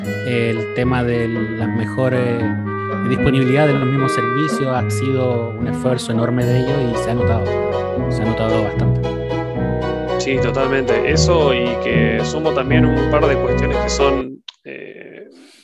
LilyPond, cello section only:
\new Staff \with { instrumentName = "Cello section" } { \clef bass \time 6/8 \key gis \minor \tempo 4. = 76 gis,4. dis,4. | gis,4. gis,4. | b,4. dis4. | gis,4. dis,4. |
\key b \major b,4. fis,4. | b,4. b,4. | b,4. fis,4. | dis,4. dis,4. |
\key gis \minor b,4. b,4. | }